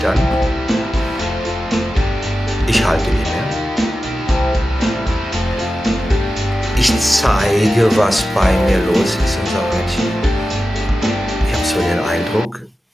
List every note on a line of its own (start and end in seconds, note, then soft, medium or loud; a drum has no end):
0.00 0.11 D2 medium
0.00 0.16 D#3 medium
0.00 0.15 G3 medium
0.00 0.15 A#3 medium
0.00 0.15 D#4 medium
0.00 0.16 D#4 medium
0.00 0.15 F4 medium
0.00 0.16 F4 medium
0.00 0.14 G4 medium
0.00 0.15 G4 medium
0.00 0.17 A#4 medium
0.16 0.36 C2 medium
0.16 0.42 C3 medium
0.16 0.42 E3 medium
0.16 0.42 G3 medium
0.16 1.19 A3 medium
0.16 1.18 C4 medium
0.16 0.42 C4 loud
0.16 0.41 E4 medium
0.16 1.19 E4 medium
0.16 1.19 G4 medium
0.16 0.39 A4 medium
0.16 kick loud
0.16 closed hi-hat medium
0.40 0.62 C2 loud
0.40 0.65 G3 soft
0.40 0.67 C4 medium
0.40 0.68 E4 medium
0.40 0.67 A4 medium
0.40 kick medium
0.40 closed hi-hat medium
0.66 0.88 A1 medium
0.66 0.93 G3 medium
0.66 0.93 C4 medium
0.66 0.92 E4 medium
0.66 0.91 A4 medium
0.66 snare loud
0.66 closed hi-hat medium
0.92 1.14 C2 medium
0.92 1.18 C3 medium
0.92 1.18 E3 medium
0.92 1.18 G3 soft
0.92 1.18 C4 medium
0.92 1.19 E4 soft
0.92 1.18 A4 medium
0.92 kick medium
0.92 closed hi-hat medium
1.18 1.39 F1 medium
1.18 1.94 F2 medium
1.18 1.95 C3 medium
1.18 1.44 F3 medium
1.18 1.44 A3 medium
1.18 1.96 A3 medium
1.18 1.45 C4 medium
1.18 1.96 C4 medium
1.18 1.45 F4 medium
1.18 1.96 F4 medium
1.18 1.43 A4 medium
1.18 1.96 A4 medium
1.18 closed hi-hat medium
1.44 1.65 F1 medium
1.44 1.70 C4 medium
1.44 1.71 F4 medium
1.44 1.70 A4 medium
1.44 closed hi-hat medium
1.70 1.91 F1 medium
1.70 1.96 A3 medium
1.70 1.97 C4 medium
1.70 1.96 F4 medium
1.70 1.94 A4 medium
1.70 snare loud
1.70 closed hi-hat medium
1.95 2.17 G1 medium
1.95 2.49 G3 medium
1.95 2.72 A3 medium
1.95 3.24 A3 medium
1.95 2.48 D4 medium
1.95 3.25 D4 medium
1.95 2.47 G4 medium
1.95 3.24 G4 medium
1.95 2.45 A4 medium
1.95 3.24 A4 medium
1.95 kick loud
1.95 closed hi-hat medium
2.22 2.63 G1 loud
2.22 closed hi-hat medium
2.47 2.72 D4 soft
2.47 2.73 G4 medium
2.47 2.73 A4 medium
2.47 closed hi-hat medium
2.61 kick medium
2.72 3.14 G1 medium
2.72 2.98 G3 medium
2.72 3.24 A3 medium
2.72 2.99 D4 medium
2.72 2.99 G4 medium
2.72 2.98 A4 medium
2.72 snare loud
2.72 closed hi-hat medium
2.99 3.25 D4 soft
2.99 3.26 G4 medium
2.99 3.25 A4 medium
2.99 closed hi-hat medium
3.12 kick medium
3.12 snare soft
3.25 3.45 D#2 medium
3.25 3.51 D#3 medium
3.25 3.51 G3 medium
3.25 4.01 A#3 medium
3.25 4.28 A#3 medium
3.25 3.51 D#4 medium
3.25 4.28 D#4 medium
3.25 4.28 F4 medium
3.25 3.49 F4 medium
3.25 4.28 G4 medium
3.25 4.02 G4 loud
3.25 3.48 A#4 medium
3.25 closed hi-hat loud
3.49 3.72 D#2 medium
3.49 3.75 D#4 soft
3.49 3.76 F4 soft
3.49 3.76 A#4 medium
3.49 closed hi-hat medium
3.75 3.98 D#2 medium
3.75 4.27 G3 medium
3.75 4.28 D#4 medium
3.75 4.29 F4 medium
3.75 4.29 A#4 medium
3.75 snare loud
3.75 closed hi-hat medium
4.03 4.24 B1 medium
4.03 4.28 D#3 medium
4.03 4.28 A#3 medium
4.03 4.27 D#4 medium
4.03 4.27 G4 medium
4.03 closed hi-hat medium
4.27 4.49 C2 loud
4.27 4.53 C3 medium
4.27 4.54 E3 medium
4.27 4.54 G3 medium
4.27 5.31 A3 medium
4.27 4.54 C4 medium
4.27 5.31 C4 medium
4.27 4.53 E4 medium
4.27 5.31 E4 medium
4.27 5.31 G4 medium
4.27 4.51 A4 loud
4.27 kick loud
4.27 closed hi-hat medium
4.27 shaker medium
4.52 4.75 C2 medium
4.52 4.77 G3 soft
4.52 4.79 C4 medium
4.52 4.80 E4 medium
4.52 4.79 A4 medium
4.52 kick medium
4.52 closed hi-hat medium
4.52 shaker medium
4.79 5.01 A1 medium
4.79 5.05 G3 medium
4.79 5.06 C4 medium
4.79 5.06 E4 medium
4.79 5.04 A4 medium
4.79 snare loud
4.79 closed hi-hat medium
4.79 shaker loud
5.05 5.27 E2 medium
5.05 5.31 C3 medium
5.05 5.31 E3 medium
5.05 5.32 G3 soft
5.05 5.32 C4 medium
5.05 5.32 E4 medium
5.05 5.32 A4 medium
5.05 kick medium
5.05 closed hi-hat medium
5.05 shaker medium
5.31 5.53 F1 medium
5.31 6.08 F2 medium
5.31 6.08 C3 medium
5.31 5.58 F3 medium
5.31 5.58 A3 medium
5.31 6.08 A3 medium
5.31 5.58 C4 medium
5.31 6.10 C4 medium
5.31 5.58 F4 medium
5.31 6.10 F4 medium
5.31 6.08 A4 medium
5.31 5.57 A4 medium
5.31 closed hi-hat loud
5.31 shaker loud
5.58 5.79 F1 medium
5.58 5.84 C4 soft
5.58 5.85 F4 medium
5.58 5.84 A4 medium
5.58 closed hi-hat medium
5.58 shaker medium
5.84 6.05 F#1 medium
5.84 6.10 A3 medium
5.84 6.11 C4 medium
5.84 6.10 F4 medium
5.84 6.09 A4 medium
5.84 snare loud
5.84 closed hi-hat medium
5.84 shaker medium
6.09 6.31 G1 medium
6.09 6.63 G3 medium
6.09 7.38 A3 medium
6.09 6.86 A3 medium
6.09 7.38 D4 medium
6.09 6.62 D4 medium
6.09 7.37 G4 medium
6.09 6.62 G4 medium
6.09 7.38 A4 medium
6.09 6.61 A4 medium
6.09 kick loud
6.09 closed hi-hat medium
6.09 shaker medium
6.36 6.76 G1 loud
6.36 closed hi-hat loud
6.36 shaker loud
6.61 6.88 G4 soft
6.61 6.88 A4 medium
6.61 closed hi-hat medium
6.61 shaker medium
6.66 6.88 D4 medium
6.75 kick medium
6.88 7.28 D2 medium
6.88 7.13 G3 medium
6.88 7.38 A3 medium
6.88 7.14 D4 medium
6.88 7.14 G4 medium
6.88 7.13 A4 medium
6.88 snare loud
6.88 closed hi-hat medium
6.88 shaker loud
7.13 7.40 D4 medium
7.13 7.41 G4 medium
7.13 7.40 A4 medium
7.13 closed hi-hat medium
7.13 shaker medium
7.26 kick medium
7.26 snare soft
7.38 7.59 D#2 medium
7.38 7.65 D#3 medium
7.38 7.65 G3 medium
7.38 8.41 A#3 medium
7.38 8.16 A#3 medium
7.38 8.42 D#4 medium
7.38 7.65 D#4 loud
7.38 8.42 F4 medium
7.38 7.64 F4 medium
7.38 8.40 G4 medium
7.38 8.15 G4 loud
7.38 7.62 A#4 medium
7.38 closed hi-hat loud
7.38 shaker loud
7.63 7.85 D#2 loud
7.63 7.90 D#4 soft
7.63 7.91 F4 medium
7.63 7.90 A#4 medium
7.63 closed hi-hat medium
7.63 shaker medium
7.90 8.11 D#2 medium
7.90 8.40 G3 medium
7.90 8.42 D#4 medium
7.90 8.42 F4 medium
7.90 8.43 A#4 medium
7.90 snare loud
7.90 closed hi-hat medium
7.90 shaker medium
8.16 8.37 A#1 medium
8.16 8.42 D#3 medium
8.16 8.42 A#3 medium
8.16 8.41 D#4 medium
8.16 8.41 G4 medium
8.16 closed hi-hat medium
8.16 shaker medium
8.40 8.63 C2 loud
8.40 8.68 C3 medium
8.40 8.68 E3 medium
8.40 8.68 G3 medium
8.40 9.45 A3 medium
8.40 9.45 C4 medium
8.40 8.69 C4 medium
8.40 8.68 E4 loud
8.40 9.45 E4 medium
8.40 9.45 G4 medium
8.40 9.19 G4 medium
8.40 8.66 A4 loud
8.40 kick loud
8.40 closed hi-hat medium
8.40 shaker loud
8.67 8.89 C2 medium
8.67 8.92 G3 soft
8.67 8.94 C4 medium
8.67 8.95 E4 medium
8.67 8.94 A4 medium
8.67 kick medium
8.67 closed hi-hat medium
8.67 shaker medium
8.93 9.15 A1 loud
8.93 9.20 G3 medium
8.93 9.20 C4 medium
8.93 9.19 E4 medium
8.93 9.17 A4 medium
8.93 snare loud
8.93 closed hi-hat medium
8.93 shaker loud
9.18 9.41 E2 loud
9.18 9.46 E3 medium
9.18 9.45 G3 medium
9.18 9.45 C4 medium
9.18 9.46 E4 medium
9.18 9.45 G4 medium
9.18 9.45 A4 medium
9.18 kick medium
9.18 closed hi-hat medium
9.18 shaker medium
9.22 9.45 C3 medium
9.45 9.67 F1 medium
9.45 10.22 F2 medium
9.45 10.23 C3 loud
9.45 9.72 F3 medium
9.45 9.72 A3 medium
9.45 10.23 A3 medium
9.45 10.23 C4 medium
9.45 9.72 C4 medium
9.45 10.23 F4 medium
9.45 9.72 F4 medium
9.45 10.23 A4 medium
9.45 9.70 A4 loud
9.45 closed hi-hat loud
9.45 shaker loud
9.71 9.92 F1 loud
9.71 9.97 C4 soft
9.71 9.98 F4 medium
9.71 9.98 A4 medium
9.71 closed hi-hat medium
9.71 shaker medium
9.97 10.18 A1 medium
9.97 10.23 A3 medium
9.97 10.24 C4 medium
9.97 10.23 F4 medium
9.97 10.22 A4 medium
9.97 snare loud
9.97 closed hi-hat medium
9.97 shaker medium
10.23 10.76 G3 medium
10.23 11.00 A3 loud
10.23 11.53 A3 medium
10.23 10.76 D4 medium
10.23 11.53 D4 medium
10.23 10.76 G4 medium
10.23 11.52 G4 medium
10.23 10.74 A4 medium
10.23 11.53 A4 medium
10.23 kick loud
10.23 closed hi-hat medium
10.50 10.91 G1 loud
10.50 closed hi-hat medium
10.50 shaker loud
10.75 11.01 D4 soft
10.75 11.02 G4 medium
10.75 11.02 A4 medium
10.75 closed hi-hat medium
10.89 kick medium
11.01 11.43 G1 loud
11.01 11.27 G3 medium
11.01 11.52 A3 medium
11.01 11.28 D4 medium
11.01 11.28 G4 medium
11.01 11.26 A4 medium
11.01 snare loud
11.01 closed hi-hat loud
11.01 shaker loud
11.27 11.53 D4 soft
11.27 11.54 G4 medium
11.27 11.54 A4 medium
11.27 closed hi-hat medium
11.27 shaker medium
11.41 kick medium
11.52 11.75 D#2 medium
11.52 11.79 D#3 medium
11.52 11.79 G3 medium
11.52 12.04 A#3 medium
11.52 12.05 A#3 medium
11.52 11.80 D#4 loud
11.52 12.05 D#4 medium
11.52 12.05 F4 medium
11.52 11.79 F4 medium
11.52 12.05 G4 medium
11.52 12.05 G4 loud
11.52 11.77 A#4 medium
11.52 closed hi-hat loud
11.52 shaker loud
11.78 12.00 F2 loud
11.78 12.04 D#4 soft
11.78 12.05 F4 medium
11.78 12.05 A#4 medium
11.78 closed hi-hat medium
11.78 shaker medium
12.04 12.45 G3 medium
12.04 12.45 A3 medium
12.04 12.45 D4 medium
12.04 12.32 D4 medium
12.04 12.45 G4 medium
12.04 12.40 G4 medium
12.04 12.42 A4 medium
12.04 12.45 A4 medium
12.27 12.45 B3 medium
12.27 12.45 C4 medium
12.33 12.45 D4 medium
12.33 12.45 E4 medium
12.38 12.45 F4 medium
12.38 12.45 G4 medium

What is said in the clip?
dann? Ich halte inne. Ich zeige, was bei mir los ist und sage, Mensch, ich habe so den Eindruck,